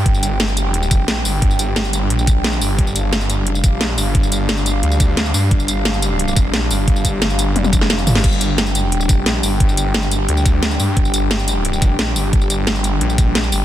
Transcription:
Already playing: analog synth pad G3 D4 G4 G5
0.06 detuned saw bass G1, kick, closed hi-hat
0.14 tambourine
0.23 closed hi-hat, tambourine
0.40 snare, closed hi-hat
0.48 tambourine
0.57 closed hi-hat, tambourine
0.74 closed hi-hat
0.83 tambourine
0.91 detuned saw bass F1, kick, closed hi-hat, tambourine
1.08 detuned saw bass A#1, snare, closed hi-hat
1.25 detuned saw bass G1, open hi-hat, tambourine
1.42 kick, closed hi-hat
1.51 tambourine
1.59 detuned saw bass G1, closed hi-hat, tambourine
1.76 snare, closed hi-hat
1.85 tambourine
1.93 closed hi-hat, tambourine
2.10 detuned saw bass A#1, closed hi-hat
2.19 tambourine
2.27 kick, closed hi-hat, tambourine
2.44 snare, closed hi-hat
2.53 tambourine
2.61 detuned saw bass G1, open hi-hat, tambourine
2.78 detuned saw bass G1, analog synth pad F5, kick, closed hi-hat
2.87 tambourine
2.96 closed hi-hat, tambourine
3.13 snare, closed hi-hat
3.21 tambourine
3.30 closed hi-hat, tambourine
3.37 detuned saw bass F#1
3.47 closed hi-hat
3.55 tambourine
3.64 detuned saw bass F1, kick, closed hi-hat, tambourine
3.81 detuned saw bass A#1, snare, closed hi-hat
3.98 detuned saw bass G1, open hi-hat, tambourine
4.15 kick, closed hi-hat
4.23 tambourine
4.32 detuned saw bass G1, closed hi-hat, tambourine
4.49 snare, closed hi-hat
4.57 tambourine
4.66 closed hi-hat, tambourine
4.83 detuned saw bass D2, closed hi-hat
4.92 tambourine
5.00 kick, closed hi-hat, tambourine
5.17 snare, closed hi-hat
5.26 tambourine
5.34 detuned saw bass G2, open hi-hat, tambourine
5.51 detuned saw bass G1, kick, closed hi-hat
5.60 tambourine
5.68 closed hi-hat, tambourine
5.85 snare, closed hi-hat
5.94 tambourine
6.02 closed hi-hat, tambourine
6.19 closed hi-hat
6.28 tambourine
6.36 detuned saw bass F1, kick, closed hi-hat, tambourine
6.53 detuned saw bass A#1, snare, closed hi-hat
6.71 detuned saw bass G1, open hi-hat, tambourine
6.88 kick, closed hi-hat
6.96 tambourine
7.05 detuned saw bass G1, kick, closed hi-hat, tambourine
7.22 snare, closed hi-hat
7.30 tambourine
7.39 closed hi-hat, tambourine
7.56 detuned saw bass F1, closed hi-hat, high tom
7.64 high tom, tambourine
7.73 kick, closed hi-hat, tambourine
7.81 snare
7.90 snare, closed hi-hat
7.98 tambourine
8.07 detuned saw bass G1, mid tom, open hi-hat, tambourine
8.15 snare
8.24 detuned saw bass G1, analog synth pad G5, kick, closed hi-hat, crash
8.32 tambourine
8.41 closed hi-hat, tambourine
8.58 snare, closed hi-hat
8.67 tambourine
8.75 closed hi-hat, tambourine
8.92 closed hi-hat
9.01 tambourine
9.09 detuned saw bass F1, kick, closed hi-hat, tambourine
9.26 detuned saw bass A#1, snare, closed hi-hat
9.43 detuned saw bass G1, open hi-hat, tambourine
9.60 kick, closed hi-hat
9.69 tambourine
9.77 detuned saw bass G1, closed hi-hat, tambourine
9.94 snare, closed hi-hat
10.03 tambourine
10.11 closed hi-hat, tambourine
10.29 detuned saw bass D2, closed hi-hat
10.37 tambourine
10.46 kick, closed hi-hat, tambourine
10.63 snare, closed hi-hat
10.71 tambourine
10.80 detuned saw bass G2, open hi-hat, tambourine
10.97 detuned saw bass G1, kick, closed hi-hat
11.05 tambourine
11.14 closed hi-hat, tambourine
11.31 snare, closed hi-hat
11.39 tambourine
11.48 closed hi-hat, tambourine
11.65 closed hi-hat
11.73 tambourine
11.82 detuned saw bass F1, kick, closed hi-hat, tambourine
11.99 detuned saw bass A#1, snare, closed hi-hat
12.16 detuned saw bass G1, open hi-hat, tambourine
12.33 kick, closed hi-hat
12.42 tambourine
12.50 detuned saw bass G1, closed hi-hat, tambourine
12.67 snare, closed hi-hat
12.76 tambourine
12.84 closed hi-hat, tambourine
13.01 detuned saw bass A#1, closed hi-hat
13.10 tambourine
13.18 kick, closed hi-hat, tambourine
13.35 snare, closed hi-hat
13.44 tambourine
13.52 detuned saw bass G1, open hi-hat, tambourine

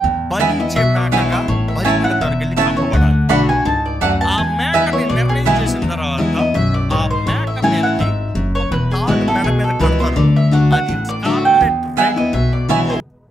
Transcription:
0.03 upright bass E2, steel-string acoustic guitar E2
0.39 steel-string acoustic guitar E3 G#3 B3 E4, mandolin B3 E4 B4 G#5
0.60 steel-string acoustic guitar B3 E4, mandolin D#5
0.76 upright bass B1, steel-string acoustic guitar B2, mandolin E5
0.96 mandolin D5
1.12 steel-string acoustic guitar E3 G#3 B3 E4, mandolin B3 E4 B4 C#5 G#5
1.32 mandolin C5
1.48 upright bass A1, steel-string acoustic guitar A2, mandolin C#5
1.68 mandolin E5
1.84 steel-string acoustic guitar E3 A3 C#4 E4, mandolin A3 E4 C#5 G#5 A5
2.04 steel-string acoustic guitar C#4 E4, mandolin F#5
2.21 upright bass E1, steel-string acoustic guitar E2, mandolin E5
2.56 steel-string acoustic guitar E3 A3 C#4 E4, mandolin A3 E4 C#5 A5
2.76 steel-string acoustic guitar C#4 E4, mandolin C#5
2.93 upright bass D2, steel-string acoustic guitar D3, mandolin F#5
3.29 upright bass B1, steel-string acoustic guitar D3 A3 D4 F#4, mandolin A3 F#4 D5 F#5 B5
3.49 steel-string acoustic guitar D4 F#4, mandolin G#5
3.65 upright bass C#2, steel-string acoustic guitar G#2, mandolin A5
3.86 mandolin D5
4.01 upright bass D2, steel-string acoustic guitar F#2, mandolin A3 F#4 D5 F#5
4.21 mandolin A5
4.38 upright bass E2, steel-string acoustic guitar E2, mandolin G#5
4.73 steel-string acoustic guitar E3 G#3 B3 E4, mandolin B3 E4 B4 E5 G#5
4.93 steel-string acoustic guitar B3 E4, mandolin C#5
5.10 upright bass B1, steel-string acoustic guitar B2, mandolin D5
5.29 mandolin G#4
5.45 steel-string acoustic guitar E3 G#3 B3 E4, mandolin B3 E4 B4 G#5
5.66 steel-string acoustic guitar B3 E4
5.82 steel-string acoustic guitar E2, upright bass E2
6.18 steel-string acoustic guitar E3 G#3 B3 E4
6.37 steel-string acoustic guitar B3 E4, mandolin D#5
6.54 upright bass B1, steel-string acoustic guitar F#2, mandolin E5
6.74 mandolin D5
6.91 steel-string acoustic guitar G#2, mandolin C#5
7.11 mandolin C5
7.26 upright bass A1, steel-string acoustic guitar A2, mandolin C#5
7.47 mandolin E5
7.62 steel-string acoustic guitar E3 A3 C#4 E4, mandolin G#5
7.83 mandolin F#5
7.99 upright bass G#1, steel-string acoustic guitar G#2, mandolin E5
8.35 upright bass F#1, steel-string acoustic guitar F#2
8.55 mandolin C#5
8.71 upright bass E1, steel-string acoustic guitar E2, mandolin B4
8.91 mandolin G#4
9.07 upright bass A1, steel-string acoustic guitar E3 G#3 B3 E4, mandolin F#4
9.27 steel-string acoustic guitar B3 E4, mandolin A4
9.44 upright bass B1, steel-string acoustic guitar B2, mandolin G#4
9.64 mandolin A4
9.80 upright bass C#2, steel-string acoustic guitar E3 G#3 B3 E4, mandolin B4
9.99 steel-string acoustic guitar B3 E4, mandolin C5
10.16 upright bass D2, steel-string acoustic guitar D3, mandolin D5
10.36 mandolin E5
10.51 steel-string acoustic guitar D3 A3 D4 F#4, mandolin F#5
10.71 steel-string acoustic guitar D4 F#4, mandolin F#5
10.88 upright bass A1, steel-string acoustic guitar A2
11.09 mandolin D5
11.24 steel-string acoustic guitar D3 A3 D4 F#4, mandolin E5
11.45 mandolin G5
11.61 steel-string acoustic guitar E2, upright bass E2
11.97 steel-string acoustic guitar E3 G#3 B3 E4, mandolin B3 E4 B4 G#5
12.16 steel-string acoustic guitar B3 E4, mandolin D#5
12.33 upright bass B1, steel-string acoustic guitar B2, mandolin E5
12.53 mandolin D5
12.69 steel-string acoustic guitar E3 G#3 B3 E4, mandolin B3 E4 B4 C#5 G#5
12.90 mandolin C5

